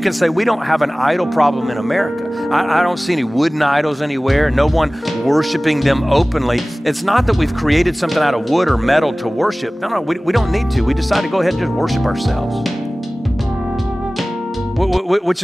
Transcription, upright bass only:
4.29 C2
5.81 C2
6.18 A#1
7.18 G1
7.32 F1
10.36 C2
11.51 A#1
11.88 C2
12.11 muted upright bass stroke
12.26 A#1
13.26 G1
13.40 F1
14.54 G1
14.92 D2

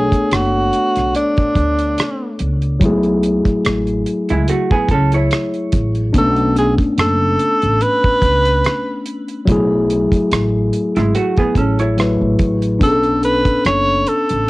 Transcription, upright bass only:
0.13 muted upright bass stroke
0.32 F#1
0.97 B1
1.56 D2
2.40 C#2
2.81 B1
3.46 muted upright bass stroke
3.66 A1
4.31 C#2
4.72 muted upright bass stroke
4.89 C#2
5.73 A1
6.15 B1
6.98 F#1
7.63 A1
8.22 C#2
9.48 B1
10.12 muted upright bass stroke
10.32 A1
10.97 G#1
11.39 muted upright bass stroke
11.56 A1
12.22 A1
12.40 A1
12.82 B1
13.46 muted upright bass stroke
13.65 F#1
14.31 A1

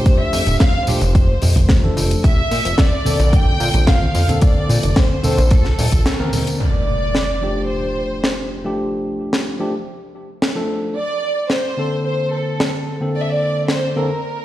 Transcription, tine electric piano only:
Already playing: F3 A3 D4 G4
0.87 F3 A3 D4 G4
1.83 F3 A3 D4 A4
3.05 D3 A#3 C4 A4
4.28 D3 A#3 C4 A4
5.23 D3 A#3 C4 A4
6.19 D3 A#3 C4 A#4
7.41 F3 A3 D4 G4
8.64 F3 A3 D4 G4
9.59 F3 A3 D4 G4
10.55 F3 A3 D4 A4
11.77 D3 A#3 C4 A4
13.00 D3 A#3 C4 A4
13.96 D3 A#3 C4 A4

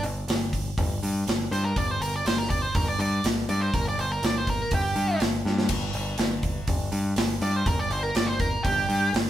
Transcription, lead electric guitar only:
1.52 C5
1.65 A#4
1.77 D5
1.91 C5
2.02 A#4
2.16 D5
2.27 C5
2.38 A#4
2.50 D5
2.62 C5
2.75 A#4
2.88 D5
3.01 D5
3.49 D5
3.61 C5
3.74 A#4
3.89 D5
4.00 C5
4.12 A#4
4.26 D5
4.38 C5
4.50 A#4
4.74 G4
7.43 D5
7.56 C5
7.67 A#4
7.79 D5
7.92 C5
8.03 A#4
8.16 D5
8.26 C5
8.40 A#4
8.63 G4

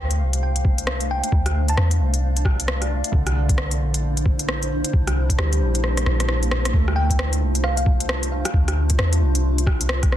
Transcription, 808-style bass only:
Already playing: D2
0.19 C2
1.32 D2
1.77 E2
2.00 C2
3.13 C2
3.81 A#1
4.94 C2
5.38 D2
5.60 A#1
6.06 A#1
6.74 D2
7.41 C2
8.54 D2
8.99 E2
9.21 C2

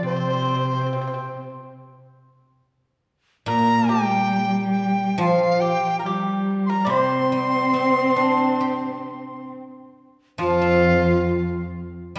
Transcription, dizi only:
0.05 C5
3.48 A#5
3.89 G5
4.72 G5
5.16 G5
5.21 F5
5.60 G5
5.99 A#5
6.66 A#5 C6
6.87 B5
6.99 C6
10.40 F4

